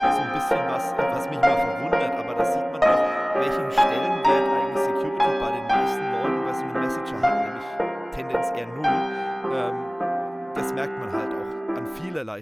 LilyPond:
\new Staff \with { instrumentName = "Upright piano" } { \time 12/8 \key c \phrygian \tempo 4. = 41 << { g''4. f''4. ees''4 aes''8 bes''4 aes''8 | g''4. f''4. g''2~ g''8 r8 | } \\ { bes,,8 <f des' bes'>8 <f des' bes'>8 <f des' bes'>8 <f des' bes'>8 <f des' bes'>8 bes,,8 <g des' g'>8 <g des' g'>8 <g des' g'>8 <g des' g'>8 <g des' g'>8 | c,8 <e c' g'>8 <e c' g'>8 des,8 <f f' bes'>8 <f f' bes'>8 c,8 <f f' g'>8 <f f' g'>8 c,8 <g e' g'>8 <g e' g'>8 | } >> }